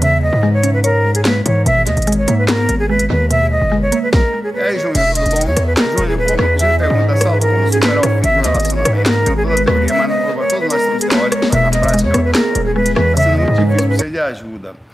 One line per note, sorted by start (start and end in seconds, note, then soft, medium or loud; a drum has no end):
0.00 0.31 E2 loud
0.00 1.05 C#3 loud
0.00 0.21 E5 loud
0.00 closed hi-hat medium
0.22 0.51 D#5 medium
0.33 1.42 G#2 loud
0.43 1.24 G#3 loud
0.53 0.72 C#5 medium
0.63 1.66 C#4 medium
0.63 closed hi-hat medium
0.73 0.83 B4 medium
0.84 1.13 A#4 loud
0.84 1.66 C#5 loud
0.84 closed hi-hat medium
1.15 1.24 G#4 medium
1.15 closed hi-hat medium
1.25 1.66 G#3 medium
1.25 1.44 B4 medium
1.25 snare loud
1.25 clap loud
1.25 closed hi-hat medium
1.46 1.65 G#2 loud
1.46 1.66 E3 medium
1.46 1.65 C#5 medium
1.46 closed hi-hat medium
1.66 1.88 G#1 loud
1.66 2.69 B2 loud
1.66 1.85 E5 loud
1.66 closed hi-hat medium
1.87 1.96 D#2 loud
1.87 2.16 D#5 medium
1.87 closed hi-hat medium
1.97 2.27 G#1 loud
1.97 closed hi-hat soft
2.02 closed hi-hat medium
2.07 2.88 G#3 loud
2.07 closed hi-hat medium
2.12 closed hi-hat medium
2.18 2.37 C#5 medium
2.28 2.67 G#2 loud
2.28 3.31 A#3 medium
2.28 closed hi-hat medium
2.38 2.48 B4 medium
2.48 3.51 B3 loud
2.48 2.77 A#4 loud
2.48 snare loud
2.48 clap medium
2.48 closed hi-hat medium
2.69 3.08 G#1 loud
2.69 closed hi-hat medium
2.79 2.89 G#4 loud
2.89 3.70 G#3 medium
2.89 3.09 B4 medium
2.99 closed hi-hat medium
3.10 3.59 D#2 loud
3.10 4.13 D#3 medium
3.10 3.29 B4 medium
3.31 4.33 B2 medium
3.31 3.50 E5 loud
3.31 closed hi-hat medium
3.51 3.80 D#5 medium
3.61 3.91 G1 loud
3.72 4.74 G#3 medium
3.82 4.01 C#5 medium
3.92 4.95 A#3 medium
3.92 closed hi-hat medium
4.03 4.12 B4 medium
4.13 4.42 A#4 medium
4.13 kick loud
4.13 snare medium
4.43 4.53 G#4 medium
4.54 4.73 B4 medium
4.74 4.94 C#5 medium
4.95 5.24 E1 loud
4.95 8.20 E3 medium
4.95 6.58 B3 medium
4.95 8.20 G#4 medium
4.95 5.14 E5 loud
4.95 closed hi-hat medium
4.95 crash loud
5.15 5.44 D#5 medium
5.15 closed hi-hat medium
5.26 5.48 E1 loud
5.26 closed hi-hat soft
5.31 closed hi-hat medium
5.36 closed hi-hat medium
5.41 closed hi-hat medium
5.46 5.56 E2 loud
5.46 5.65 C#5 medium
5.57 5.76 E2 loud
5.57 cross-stick medium
5.57 closed hi-hat loud
5.67 5.76 B4 medium
5.77 6.06 A#4 medium
5.77 snare loud
5.77 clap medium
5.77 closed hi-hat medium
5.98 6.37 D#1 loud
5.98 closed hi-hat medium
6.08 6.17 G#4 medium
6.18 6.37 B4 loud
6.28 closed hi-hat medium
6.39 6.88 E2 loud
6.39 6.58 B4 medium
6.39 cross-stick loud
6.59 8.22 C#4 medium
6.59 6.78 E5 loud
6.59 closed hi-hat medium
6.80 7.09 D#5 medium
6.90 7.99 G#2 loud
7.11 7.30 C#5 medium
7.21 cross-stick medium
7.21 closed hi-hat medium
7.31 7.41 B4 medium
7.41 7.70 A#4 loud
7.41 closed hi-hat medium
7.72 7.82 G#4 medium
7.72 closed hi-hat medium
7.83 8.02 B4 medium
7.83 snare loud
7.83 clap loud
7.83 closed hi-hat medium
8.03 8.23 G#2 loud
8.03 8.22 C#5 medium
8.03 cross-stick loud
8.03 closed hi-hat medium
8.23 8.46 G#1 loud
8.23 11.49 G#3 medium
8.23 13.13 B3 medium
8.23 11.49 A#4 medium
8.23 8.43 E5 loud
8.23 closed hi-hat medium
8.44 8.54 D#2 loud
8.44 8.73 D#5 medium
8.44 closed hi-hat medium
8.55 8.84 G#1 loud
8.55 closed hi-hat soft
8.60 closed hi-hat medium
8.65 closed hi-hat medium
8.70 closed hi-hat medium
8.75 8.94 C#5 medium
8.85 9.25 G#2 loud
8.85 cross-stick loud
8.85 closed hi-hat medium
8.96 9.05 B4 medium
9.06 9.35 A#4 loud
9.06 snare loud
9.06 clap medium
9.06 closed hi-hat medium
9.26 9.66 G#1 loud
9.26 closed hi-hat medium
9.37 9.46 G#4 loud
9.47 9.66 B4 medium
9.57 closed hi-hat medium
9.67 9.87 D#2 loud
9.67 9.86 B4 medium
9.67 cross-stick loud
9.88 10.07 E5 loud
9.88 closed hi-hat medium
10.09 10.38 D#5 loud
10.40 10.59 C#5 medium
10.50 closed hi-hat loud
10.60 10.70 B4 medium
10.70 10.99 A#4 medium
10.70 closed hi-hat medium
11.01 11.11 G#4 medium
11.01 closed hi-hat medium
11.11 11.30 B4 medium
11.11 snare loud
11.11 clap loud
11.11 closed hi-hat medium
11.32 11.51 C#5 medium
11.32 cross-stick loud
11.32 closed hi-hat medium
11.42 snare medium
11.52 11.82 E1 loud
11.52 12.55 B2 loud
11.52 14.03 E3 medium
11.52 14.03 G#4 medium
11.52 11.72 E5 loud
11.52 closed hi-hat medium
11.73 12.02 D#5 medium
11.73 closed hi-hat medium
11.83 12.05 E1 loud
11.83 closed hi-hat soft
11.88 closed hi-hat medium
11.94 12.75 G#3 medium
11.94 closed hi-hat medium
11.99 closed hi-hat medium
12.04 12.14 E2 loud
12.04 12.23 C#5 medium
12.14 12.34 E2 loud
12.14 13.17 B3 medium
12.14 cross-stick loud
12.14 closed hi-hat medium
12.24 12.34 B4 medium
12.35 13.17 G#4 loud
12.35 12.64 A#4 medium
12.35 snare loud
12.35 clap medium
12.35 closed hi-hat medium
12.55 12.95 D#1 loud
12.55 closed hi-hat medium
12.65 12.75 G#4 medium
12.76 13.17 G#3 medium
12.76 12.95 B4 medium
12.86 closed hi-hat medium
12.96 13.46 E2 loud
12.96 13.17 E3 medium
12.96 13.15 B4 medium
12.96 cross-stick loud
13.17 14.03 C#3 loud
13.17 14.03 C#4 medium
13.17 13.36 E5 loud
13.17 closed hi-hat medium
13.37 13.66 D#5 medium
13.48 14.03 G#2 loud
13.58 14.03 G#3 loud
13.68 13.87 C#5 medium
13.78 14.03 C#4 medium
13.78 cross-stick loud
13.78 closed hi-hat loud
13.89 13.98 B4 medium
13.99 14.03 A#4 loud
13.99 14.03 C#5 loud
13.99 closed hi-hat medium